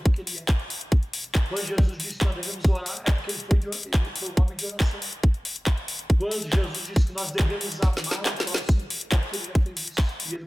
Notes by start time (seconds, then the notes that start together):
0.06 kick, closed hi-hat
0.16 closed hi-hat
0.27 open hi-hat
0.38 closed hi-hat
0.49 kick, clap, closed hi-hat
0.59 closed hi-hat
0.70 open hi-hat
0.81 closed hi-hat
0.92 kick, closed hi-hat
1.03 closed hi-hat
1.13 open hi-hat
1.24 closed hi-hat
1.35 kick, clap, closed hi-hat
1.46 closed hi-hat
1.57 open hi-hat
1.67 closed hi-hat
1.78 kick, closed hi-hat
1.89 closed hi-hat
2.00 open hi-hat
2.11 closed hi-hat
2.21 kick, clap, closed hi-hat
2.32 closed hi-hat
2.43 open hi-hat
2.54 closed hi-hat
2.64 kick, closed hi-hat
2.75 closed hi-hat
2.86 open hi-hat
2.97 closed hi-hat
3.08 kick, clap, closed hi-hat
3.18 closed hi-hat
3.29 open hi-hat
3.40 closed hi-hat
3.51 kick, closed hi-hat
3.62 closed hi-hat
3.72 open hi-hat
3.83 closed hi-hat
3.94 kick, clap, closed hi-hat
4.05 closed hi-hat
4.16 open hi-hat
4.26 closed hi-hat
4.37 kick, closed hi-hat
4.48 closed hi-hat
4.59 open hi-hat
4.70 closed hi-hat
4.80 kick, clap, closed hi-hat
4.91 closed hi-hat
5.02 open hi-hat
5.13 closed hi-hat
5.23 kick, closed hi-hat
5.34 closed hi-hat
5.45 open hi-hat
5.56 closed hi-hat
5.67 kick, clap, closed hi-hat
5.77 closed hi-hat
5.88 open hi-hat
5.99 closed hi-hat
6.10 kick, closed hi-hat
6.21 closed hi-hat
6.31 open hi-hat
6.42 closed hi-hat
6.53 kick, clap, closed hi-hat
6.64 closed hi-hat
6.75 open hi-hat
6.85 closed hi-hat
6.96 kick, closed hi-hat
7.07 closed hi-hat
7.18 open hi-hat
7.29 closed hi-hat
7.39 kick, clap, closed hi-hat
7.50 closed hi-hat
7.61 open hi-hat
7.72 closed hi-hat
7.82 kick, snare, closed hi-hat
7.93 snare, closed hi-hat
8.04 open hi-hat
8.11 snare, closed hi-hat
8.26 snare, clap, closed hi-hat
8.36 snare, closed hi-hat
8.47 open hi-hat
8.54 snare, closed hi-hat
8.69 kick, closed hi-hat
8.80 closed hi-hat
8.90 open hi-hat
9.01 closed hi-hat
9.12 kick, clap, closed hi-hat
9.23 closed hi-hat
9.34 open hi-hat
9.44 closed hi-hat
9.55 kick, closed hi-hat
9.66 closed hi-hat
9.77 open hi-hat
9.88 closed hi-hat
9.98 kick, clap, closed hi-hat
10.09 closed hi-hat
10.20 open hi-hat
10.31 closed hi-hat